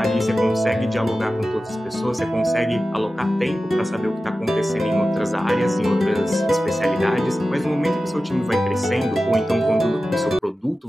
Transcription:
\new Staff \with { instrumentName = "Nylon-string guitar" } { \time 3/4 \key e \minor \tempo 4 = 88 << { c''16 a'16 b'4 a'8 fis'4 | e'2 <b fis'>4 | <g' d''>8 <e' c''>4 <d' b'>8 <c' a'>16 <b g'>16 <c' a'>16 <e' c''>16 | <dis' b'>16 <e' c''>16 <dis' b'>16 <b g'>16 <dis' a'>4 <dis' b'>4 |
<b' g''>8 <a' fis''>16 <b' g''>16 <g' e''>16 <a' fis''>16 <g' e''>8 <fis' d''>8 <e' c''>16 <fis' d''>16 | } \\ { \tuplet 3/2 { a,8 a8 <a e'>8 a,8 c'8 <c' fis'>8 b,8 a8 <a dis'>8 } | \tuplet 3/2 { e8 b8 g8 b8 g8 fis8 g8 a8 g8 } | \tuplet 3/2 { e8 b8 g8 b8 g8 fis8 g8 a8 g8 } | \tuplet 3/2 { e8 b8 fis8 b8 fis8 e8 fis8 g8 fis8 } |
\tuplet 3/2 { g,8 b8 e8 g8 e8 d8 e8 fis8 e8 } | } >> }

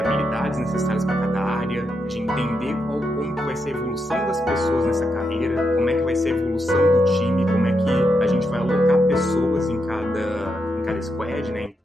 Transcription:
<<
  \new Staff \with { instrumentName = "Harp" } { \time 6/8 \key b \dorian \tempo 4. = 52 << { <e'' fis'' b''>4. fis''4. | b''4. a''4 gis''8 | fis''4. e''4. | b'4 cis''8 d''4 b'8 |
a'4. r4. | } \\ { <b' d''>4. d''4. | fis''4. fis''4 e''8 | d''4. b'4. | fis'4 a'8 b'4 gis'8 |
e'2. | } >> }
  \new Staff \with { instrumentName = "Harp" } { \time 6/8 \key b \dorian <d, fis d' fis'>8 fis8 fis'8 b8 fis'8 b8 | d,8 a8 fis'8 a'8 fis'8 b8 | e,8 gis8 e'8 gis'8 e'8 b8 | fis,8 fis8 <a cis'>8 d,8 fis8 <b d'>8 |
e,8 e8 <a cis'>8 e,8 e8 <gis b>8 | }
>>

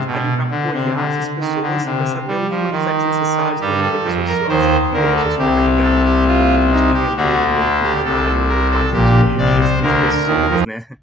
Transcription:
<<
  \new Staff \with { instrumentName = "Pipe organ" } { \time 4/4 \key g \phrygian \tempo 4 = 68 b,8 d16 c16 d8 ees16 d16 c8 g16 f16 ees4 | g'16 a'8 bes'16 c''8 bes'16 a'16 g'8 a'16 g'16 f'8 ees'16 g'16 | fis'8 a'16 g'16 a'8 bes'16 a'16 g'8 d''16 c''16 bes'4 | }
  \new Staff \with { instrumentName = "Pipe organ" } { \clef bass \time 4/4 \key g \phrygian r1 | <g, g>8 <f, f>8 <ees, ees>8 <d, d>8 <c, c>2 | <d, d>4 <c, c>4 <bes,, bes,>8 <c, c>8 <d, d>8 <ees, ees>16 <f, f>16 | }
>>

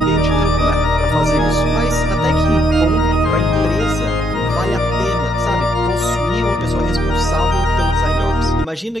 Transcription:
<<
  \new Staff \with { instrumentName = "Pipe organ" } { \time 4/4 \key ees \major \tempo 4 = 111 << { bes'16 d''16 aes'16 d''16 ees''16 d''16 bes'16 d''16 bes'16 d''16 aes'16 d''16 ees''16 d''16 bes'16 d''16 | bes'16 ees''16 g'16 ees''16 f''16 ees''16 bes'16 ees''16 c''16 ees''16 g'16 ees''16 f''16 ees''16 c''16 ees''16 | bes'16 d''16 f'16 d''16 ees''16 d''16 bes'16 d''16 bes'16 d''16 f'16 d''16 ees''16 d''16 bes'16 d''16 | r4. r16 g''16 r2 | } \\ { ees,8 d'16 r16 d'16 r8. ees,16 d'16 bes,16 r16 d'16 r8. | ees,8 ees'16 r16 ees'16 r8. aes,8 ees'16 r16 ees'16 r8. | bes,8 bes16 r16 bes16 r8. f16 r16 bes16 r16 bes16 r8. | ees,16 bes,16 bes16 g'16 bes'16 ees''16 bes'16 r16 bes'16 g''16 bes'16 ees''16 g'16 bes16 bes,16 bes16 | } >> }
  \new Staff \with { instrumentName = "Pipe organ" } { \clef bass \time 4/4 \key ees \major ees,,2 ees,,2 | ees,,2 aes,,2 | bes,,1 | ees,,1 | }
>>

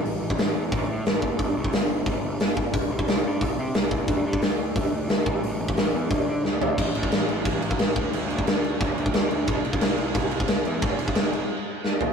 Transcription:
<<
  \new Staff \with { instrumentName = "Picked electric bass" } { \clef bass \time 4/4 \key a \dorian \tempo 4 = 178 a,,8 a,,8 a,,8 e,8 a,,8 a,8 a,,8 fis,,8 | g,,8 c,8 g,,4 g,,8 g,,8 g,,4 | c,8 c,8 c,8 g,8 c,8 c8 c,8 c,8 | d,8 g,8 d,4 d,8 d,8 d,8 a,,8 |
a,,8 a,,8 a,,8 e,8 d,8 d8 d,8 d,8 | a,,8 a,,8 a,,8 a,,8 a,,4 a,,8 d,8 | d,8 d,8 d,4 d,8 d,8 d,8 d,8 | c,8 c,8 c,8 c,8 c,4 c,8 e,8 |
f,,8 f,,8 f,,4 r2 | }
  \new DrumStaff \with { instrumentName = "Drums" } \drummode { \time 4/4 hho8. bd16 <hho sn>4 <hho bd>4 <hho sn>8 bd8 | <hho bd>8. bd16 <hho sn>4 <hho bd>4 <hho sn>8 bd8 | <hho bd>8. bd16 <hho sn>4 <hho bd>4 <hho sn>8 bd8 | <hho bd>8. bd16 <hho sn>4 <hho bd>4 <hho sn>8 bd8 |
hho8. bd16 <hho sn>4 <hho bd>4 sn8 tomfh8 | <cymc bd>8 cymc16 bd16 <cymc sn>8 cymc8 <cymc bd>8 cymc16 bd16 <cymc sn>8 <cymc bd>8 | cymc8 cymc16 bd16 <cymc sn>8 cymc8 <cymc bd>8 cymc16 bd16 <cymc sn>8 cymc8 | <cymc bd>8 cymc16 bd16 <cymc sn>8 cymc8 <cymc bd>8 cymc16 bd16 <cymc sn>8 cymc8 |
<cymc bd>8 cymc16 bd16 <cymc sn>8 cymc8 r4 sn8 tomfh8 | }
>>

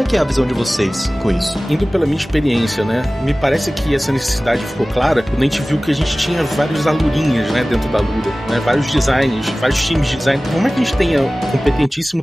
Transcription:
<<
  \new Staff \with { instrumentName = "Lead electric guitar" } { \time 4/4 \key d \major \tempo 4 = 121 c''16 b'8. c''16 d''16 e''4. r4 | r4 g'16 a'8. e''8. d''8. cis''8 | b'4 b'8 cis''2 r8 | r4. cis''8 d''8 d''4 a'8~ |
a'4. r2 r8 | r4. cis''8 d''8 fis''4 a''8 | }
  \new Staff \with { instrumentName = "Upright piano" } { \time 4/4 \key d \major r1 | r1 | r1 | <d' fis' a' d''>8 <d' fis' a' d''>8 <d' fis' a' cis''>8 <d' fis' a' d''>8 <d' fis' a' d''>8 <d' fis' a' d''>8 <d' fis' a' b'>8 <d' fis' a' e''>8 |
<cis' e' a' cis''>8 <cis' e' a' cis''>8 <cis' e' a' cis''>8 <cis' e' a' cis''>8 <cis' e' a' cis''>8 <cis' e' a' cis''>8 <cis' e' a' cis''>8 <cis' e' a' cis''>8 | <d' fis' b' d''>8 <d' fis' b' d''>8 <d' fis' b' d''>8 <d' fis' b' d''>8 <d' fis' b' d''>8 <d' fis' b' d''>8 <d' fis' b' d''>8 <d' fis' b' d''>8 | }
  \new Staff \with { instrumentName = "Overdriven electric guitar" } { \time 4/4 \key d \major c8 e8 g8 c'8 g8 c'8 e'8 g8 | g8 d'8 g8 d'8 g8 d'8 b8 a,8 | a,8 a8 a8 cis'8 a8 cis'8 b8 a8 | <d a d' fis'>8 <d a d' fis'>8 <d a d' fis'>8 <d a d' fis'>8 <d a d' fis'>8 <d a d' fis'>8 <d a d' fis'>8 <d a d' fis'>8 |
<a, e a cis' e'>8 <a, e a cis' e'>8 <a, e a cis' e'>8 <a, e a cis' e'>8 <a, e a cis' e'>8 <a, e a cis' e'>8 <a, e a cis' e'>8 <a, e a cis' e'>8 | <b, fis b d' fis'>8 <b, fis b d' fis'>8 <b, fis b d' fis'>8 <b, fis b d' fis'>8 <b, fis b d' fis'>8 <b, fis b d' fis'>8 <b, fis b d' fis'>8 <b, fis b d' fis'>8 | }
  \new Staff \with { instrumentName = "Overdriven electric guitar" } { \clef bass \time 4/4 \key d \major r1 | r1 | r1 | <d a d'>2 <d a d'>2 |
<a, e a>2 <a, e a>2 | <b, fis b>2 <b, fis b>2 | }
  \new Staff \with { instrumentName = "Picked electric bass" } { \clef bass \time 4/4 \key d \major c,8 c,8 c,8 c,8 c,8 c,8 c,8 g,,8 | g,,8 g,,8 g,,8 g,,8 g,,4 g,,8 a,,8 | a,,8 a,,8 a,,8 a,,8 a,,8 a,,8 cis,4 | d,8 d,8 d,8 d,8 d,8 d,8 d,8 d,8 |
a,,8 a,,8 a,,8 a,,8 a,,8 a,,8 a,,8 a,,8 | b,,8 b,,8 b,,8 b,,8 b,,8 b,,8 b,,8 b,,8 | }
  \new DrumStaff \with { instrumentName = "Drums" } \drummode { \time 4/4 <hho bd>8 bd8 <hho sn>4 <hho bd>8 bd8 <hho sn>8 bd8 | hho8 bd8 <hho sn>4 <hho bd>8 bd8 <hho sn>8 bd8 | hho8 bd8 <hho sn>8. bd16 <hho bd>8 bd8 <hho sn>4 | <cymc bd>8 cymr8 <cymr sn>8 cymr8 <bd cymr>8 cymr8 <cymr sn>8 <bd cymr>8 |
<bd cymr>8 cymr8 <cymr sn>8 cymr8 <bd cymr>8 cymr8 <cymr sn>8 <bd cymr>8 | <bd cymr>8 cymr16 sn16 <cymr sn>8 cymr8 <bd cymr>8 cymr8 <cymr sn>8 <bd cymr>8 | }
>>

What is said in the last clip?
é que é a visão de vocês com isso? Indo pela minha experiência, né? Me parece que essa necessidade ficou clara quando a gente viu que a gente tinha vários alurinhas, né, dentro da Lura, né? Vários designers, vários times de design. Por mais que a gente tenha competentíssimo